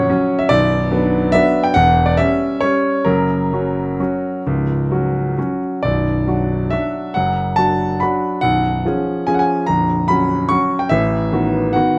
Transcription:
Already playing: A#0 C#4 C#5 F#5
0.10 F#3 C#4
0.39 E5
0.49 B0 B1 D5
0.91 F#3 B3 D4
1.32 F#3 B3 D4 E5
1.64 G5
1.74 E1 E2 F#5
2.06 D5
2.17 G3 C#4 E5
2.61 G3 C#4 C#5
3.05 F#1 F#2 A#4
3.53 F#3 C#4 F#4
4.00 F#3 C#4 F#4
4.46 C#1 C#2
4.91 F#3 C#4 F#4
5.38 F#3 C#4 F#4
5.83 B0 B1 D5
6.27 F#3 D4 F#4
6.71 F#3 D4 F#4 E5
7.14 F#1 F#2 F#5
7.56 F#3 D4 F#4 A5
8.00 F#3 D4 F#4 B5
8.41 B0 B1 F#5
8.85 F3 C#4 G#4
9.27 F3 C#4 G#4 G#5
9.34 F#5
9.39 G#5
9.66 A#0 A#1 A#5
10.08 F#3 C#4 F#4 B5
10.49 F#3 C#4 F#4 C#6
10.79 G5
10.89 A1 A2 E5
11.32 D#3 B3 F#4
11.73 D#3 B3 F#4 F#5

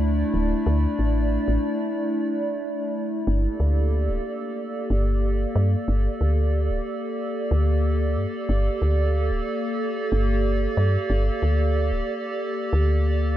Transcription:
Already playing: D2 A3 D4 E4 D5
0.34 D1
0.66 D2
0.99 A1
1.48 A1
3.27 G1 A#3 G4 A4 D5
3.60 D2
4.09 D1
4.90 G1
5.56 G2
5.88 G1
6.21 D2
6.70 D1
7.51 D2
8.17 G2
8.49 G1
8.82 D2
9.31 D1
10.12 G1
10.77 G2
11.10 G1
11.42 D2
11.91 D1
12.73 D2

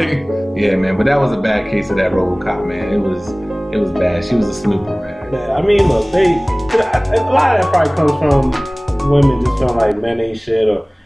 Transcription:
Already playing: F#2 A3 C#4 F#4 G#4 A4 F#5 G#5 C#6
0.06 B4
0.28 A3 C#4 F#4 A4 C#5
0.62 A3 C#4 F#4 G#4 C#5
0.75 A4
0.97 F#1 A3 C#4 F#4 G#4
1.21 D#5
1.55 F#1
1.67 C#5
1.90 F#1 B4
2.11 G#1 G#3 C4 D#4 G#4 C5 D#5 D#6
2.47 G#4
2.59 G#4
2.80 G#1 G#3 C4 D#4 G#4 C#5
3.04 C5
3.26 G#1 G#3 C4 D#4 G#4
3.50 C5
3.73 C#5
3.95 G#3 C4 D#4 G#4 D#5
4.29 G#3 C4 D#4 F#4 D#5
4.42 C5
4.63 G#2 G#3 C4 D#4 G#4
4.87 D#5
5.22 G#1
5.33 C5
5.56 G#1
5.79 F#1 F#4 C#5 F#5 A5, kick, closed hi-hat, crash
5.90 closed hi-hat
6.02 closed hi-hat
6.13 G#5, closed hi-hat
6.25 G#5, closed hi-hat
6.48 F#1 B5, kick, closed hi-hat
6.59 closed hi-hat
6.70 A5, clap, closed hi-hat
6.82 closed hi-hat
6.93 F#2, kick, closed hi-hat
7.05 closed hi-hat
7.16 A5, closed hi-hat
7.39 B5, closed hi-hat
7.62 F#5 C#6, closed hi-hat
7.74 closed hi-hat
7.85 closed hi-hat
7.97 C#6, closed hi-hat
8.08 A5, closed hi-hat
8.31 F#1 G#5, kick, closed hi-hat
8.43 closed hi-hat
8.54 D#6, clap, closed hi-hat
8.65 closed hi-hat
8.77 closed hi-hat
8.88 F#1, kick, closed hi-hat
9.00 C#6, closed hi-hat
9.23 F#1 B5, kick, closed hi-hat
9.45 G#1 G#3 G#4 C5 D#5 C6, kick, closed hi-hat
9.57 closed hi-hat
9.68 closed hi-hat
9.80 G#5, closed hi-hat

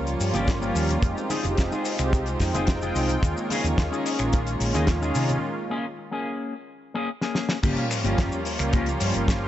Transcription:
Already playing: C#2 A#3 F4 G4 C#5
0.07 closed hi-hat, shaker
0.20 G2 F3 G3 A#3 C#4 F4, open hi-hat, shaker
0.34 G1 A#3 F4 G4, closed hi-hat, high conga, shaker
0.48 kick, snare, closed hi-hat, low conga, shaker
0.61 F3 G3 A#3 C#4 F4 G4, shaker
0.75 D#2, open hi-hat, shaker
0.89 closed hi-hat, low conga, shaker
1.02 F1 G#3 C4 D#4 F4 G4 C5, kick, closed hi-hat, shaker
1.17 shaker
1.29 D#4 F4 G#4, open hi-hat, high conga, shaker
1.44 F1 G#3 C4 D#4 F4 G4, closed hi-hat, high conga, shaker
1.57 F1, muted clean electric guitar stroke, kick, snare, closed hi-hat, shaker
1.71 D#4 F4 G#4, shaker
1.85 open hi-hat, shaker
1.98 C2 G#3 C4 D#4 F4 G4, finger snap, closed hi-hat, shaker
2.13 kick, closed hi-hat, shaker
2.26 closed hi-hat, shaker
2.40 F2 G#3 C4 D#4 F4 G5, kick, snare, open hi-hat, shaker
2.54 F1 D#4 F4 G#4, closed hi-hat, high conga, shaker
2.67 kick, snare, closed hi-hat, low conga, shaker
2.81 G#3 C4 D#4 F4 G#4 G5, shaker
2.95 C2, open hi-hat, shaker
3.09 closed hi-hat, low conga, shaker
3.22 D#2 D#3 G#3 A#3 C#4 F4 G#4 C#5, kick, closed hi-hat, shaker
3.37 shaker
3.50 C#4 D#4 G#4, open hi-hat, high conga, shaker
3.64 D#2 D#3 G#3 A#3 C#4 F4, closed hi-hat, high conga, shaker
3.78 D#2, muted clean electric guitar stroke, kick, snare, closed hi-hat, shaker
3.92 C#4 D#4 G#4, shaker
4.06 open hi-hat, shaker
4.19 A#1 D#3 G#3 A#3 C#4 F4, finger snap, closed hi-hat, shaker
4.33 kick, closed hi-hat, shaker
4.47 closed hi-hat, shaker
4.60 A#1 D#3 G#3 A#3 C#4 F4, open hi-hat, shaker
4.74 D#2 C#4 D#4 G#4, closed hi-hat, high conga, shaker
4.87 kick, snare, closed hi-hat, low conga, shaker
5.02 D#3 G#3 A#3 C#4 D#4 F4 G#4, shaker
5.15 C3, open hi-hat, shaker
5.29 closed hi-hat, low conga, shaker
5.70 A#3 C#4 G#4
5.98 muted clean electric guitar stroke
6.11 A#3 C#4 G#4
6.94 A#3 C#4 G#4
7.21 A#3 C#4 G#4, snare
7.35 snare
7.49 snare
7.63 G1 F3 G3 A#3 C#4 F4 G4 C#5, kick, closed hi-hat, crash, sub drop, shaker
7.77 closed hi-hat
7.91 finger snap, open hi-hat, shaker
8.04 G1 F3 G3 A#3 C#4 F4 G4, closed hi-hat, shaker
8.18 G1, kick, snare, closed hi-hat, shaker
8.32 shaker
8.45 open hi-hat, shaker
8.59 C#2 F3 G3 A#3 C#4 F4, finger snap, closed hi-hat, shaker
8.73 A#3 C#4 F4 G4, kick, closed hi-hat, shaker
8.86 closed hi-hat, shaker
9.00 G2 F3 G3 A#3 C#4 F4, muted clean electric guitar stroke, open hi-hat, shaker
9.14 G1, closed hi-hat, shaker
9.28 kick, snare, closed hi-hat, shaker
9.42 F3 G3 A#3 C#4 F4

